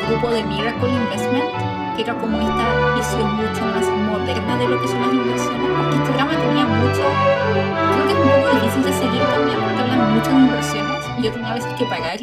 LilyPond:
<<
  \new Staff \with { instrumentName = "Violin section" } { \time 3/4 \key d \major \tempo 4 = 164 a''8 a''8 a''8 a''8 g''8 g''8 | fis''8 fis''8 fis''8 fis''8 a''8 a''8 | fis''4 d''4 fis''4 | e''4 d''4 cis''4 |
b'2 d''4 | b'2 b'4~ | b'4 e''4 d''4 | cis''4 e''2 |
d''2 e''4 | fis''4 fis''8 a''8 d'''4 | \key b \minor fis''8. e''16 fis''16 g''16 a''8 b''8 e''8 | }
  \new Staff \with { instrumentName = "Violin section" } { \time 3/4 \key d \major << { a'8. e''8. d''8 cis''8 b'8 | b'4 a'4 r4 | a''8 d'''8 a''8 d'''8 a''8 d'''8 | a''8 fis''8 a''8 fis''8 a''8 fis''8 |
b''8 d'''8 b''8 d'''8 b''8 d'''8 | b''8 d'''8 b''8 d'''8 b''8 d'''8 | b''8 g''8 b''8 g''8 b''8 g''8 | a''8 g''8 a''8 g''8 a''8 g''8 |
a''8 g''8 fis''4 g''4 | fis''4 fis''4. r8 | \key b \minor b'2. | } \\ { r2. | r2. | d''8 fis''8 d''8 fis''8 d''8 fis''8 | fis''8 d''8 fis''8 d''8 fis''8 d''8 |
b'8 d''8 b'8 d''8 b'8 d''8 | b'8 d''8 b'8 d''8 b'8 d''8 | g''8 e''8 g''8 e''8 g''8 e''8 | cis''8 e''8 cis''8 e''8 cis''8 e''8 |
d''4 d''4 cis''4 | d''4 d''4. r8 | r2. | } >> }
  \new Staff \with { instrumentName = "Viola section" } { \time 3/4 \key d \major <d' fis'>8 <d' fis'>8 <d' fis'>8 <d' fis'>8 <b e'>8 <b e'>8 | <d' fis'>8 <d' fis'>8 <d' fis'>8 <d' fis'>8 <cis' e'>8 <cis' e'>8 | d'8 fis'8 b'4 a'16 g'16 fis'8 | a'8 g'8 fis'4. r8 |
d'8 fis'8 g'4 fis'16 e'16 d'8 | fis'8 e'8 d'8 cis'8 e'8 d'8 | e'8 g'8 cis''4 b'16 a'16 g'8 | e'8 g'8 cis''4 b'16 a'16 g'8 |
fis'8 a'8 d''16 b'16 a'8 g'16 fis'16 e'8 | e'4 d'4. r8 | \key b \minor <d' b'>8 <d' b'>8 <d' b'>8 <d' b'>8 <d' b'>8 <d' b'>8 | }
  \new Staff \with { instrumentName = "Cello section" } { \clef bass \time 3/4 \key d \major d,4 d,4 g,4 | a,4 fis,8. cis8. b,8 | d,4 d,4 d,4 | fis,4 fis,4 fis,4 |
b,4 b,4 b,4 | d4 d4 d4 | g,4 g,4 g,4 | g,4 g,4 g,4 |
fis,4 b,4 a,4 | d2~ d8 r8 | \key b \minor b,8 b,8 b,8 b,8 b,8 b,8 | }
  \new Staff \with { instrumentName = "Double bass section" } { \clef bass \time 3/4 \key d \major d,4 d,4 g,,4 | a,,4 a,,4 a,,4 | d,4 d,4 d,4 | fis,,4 fis,,4 fis,,4 |
b,,4 b,,4 b,,4 | d,4 d,4 d,4 | g,,4 g,,4 g,,4 | g,,4 g,,4 g,,4 |
fis,,4 b,,4 a,,4 | d,2~ d,8 r8 | \key b \minor b,,8 b,,8 b,,8 b,,8 b,,8 b,,8 | }
>>